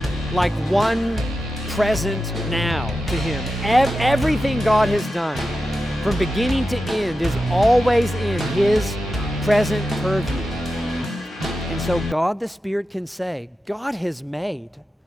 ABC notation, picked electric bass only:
X:1
M:4/4
L:1/8
Q:1/4=79
K:Bm
V:1 name="Picked electric bass" clef=bass
D,,, A,,, D,,, D,,,2 A,,,2 D,,, | B,,,,3 C,,,2 z D,,,2 | B,,,, F,,, B,,,, B,,,, F,,,2 B,,,, G,,, | D,,,3 E,,,2 z E,,,2 |]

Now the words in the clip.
like one present now to Him. Ev- everything God has done from beginning to end is always in His present purview. And so God the Spirit can say, God has made